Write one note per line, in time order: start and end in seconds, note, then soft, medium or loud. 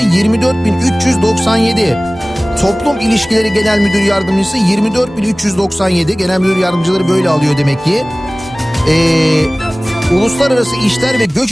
0.00 0.10 C3 medium
0.00 0.10 E5 medium
0.07 2.13 C4 medium
0.07 2.14 F4 medium
0.07 2.14 A4 medium
0.11 2.15 F2 medium
0.11 0.19 B5 loud
0.35 0.88 A5 medium
0.87 1.13 G5 medium
1.14 1.41 A5 medium
1.39 1.90 G5 medium
1.90 2.16 F5 medium
2.15 3.23 D2 medium
2.15 3.20 B3 soft
2.15 3.20 F4 soft
2.15 3.21 B4 soft
2.15 2.42 G5 medium
2.20 3.21 D2 medium
2.43 2.97 F5 medium
2.96 3.25 G5 medium
3.20 6.19 E2 medium
3.20 5.31 C4 soft
3.20 5.32 E4 soft
3.20 5.33 A4 soft
3.20 4.32 B5 loud
3.25 6.19 E2 medium
4.31 5.37 A5 medium
5.33 6.36 B3 soft
5.33 6.38 E4 soft
5.33 6.39 G#4 soft
6.38 8.48 B3 soft
6.38 8.48 D4 soft
6.38 8.49 G4 soft
6.38 6.67 D6 medium
6.42 6.97 B2 medium
6.42 6.92 B2 medium
6.69 7.24 C6 medium
6.95 7.50 C3 medium
6.95 7.45 C3 soft
7.23 7.52 A5 medium
7.49 8.01 D3 medium
7.49 7.98 D3 soft
7.49 7.76 B5 medium
7.76 8.30 A5 medium
8.02 8.53 B2 medium
8.02 8.51 B2 medium
8.28 8.56 G5 medium
8.49 9.53 C4 soft
8.49 9.55 E4 soft
8.49 9.56 G4 soft
8.54 9.06 A#2 medium
8.54 9.03 A#2 medium
8.54 8.79 A#5 medium
8.80 9.35 C6 medium
9.06 9.55 C3 medium
9.06 9.58 C3 medium
9.33 9.59 D6 medium
9.55 10.13 A2 medium
9.55 11.25 C4 soft
9.55 11.25 F4 medium
9.55 11.25 A4 medium
9.59 10.08 A2 medium
9.59 9.67 E6 medium
9.86 10.37 D6 loud
10.11 10.64 C3 medium
10.11 10.60 C3 medium
10.39 10.47 B5 medium
10.63 11.15 B2 medium
10.63 11.13 B2 medium
10.63 10.90 C6 medium
10.91 11.25 B5 loud
11.15 11.25 A2 medium